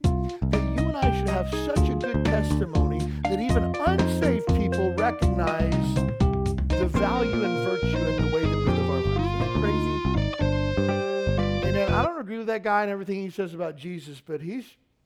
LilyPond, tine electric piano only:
\new Staff \with { instrumentName = "Tine electric piano" } { \time 7/8 \key c \minor \tempo 4 = 122 f'4 ees'4 g'4 ees'8 | f'4 d'4 f'4 d'8 | f'4 ees'4 f'4 ees'8 | f'4 ees'4 g'4 ees'8 |
c'4 f'4 ees'4 ees'8 | c'4 f'4 ees'4 ees'8 | d'4 g'4 f'4 f'8 | }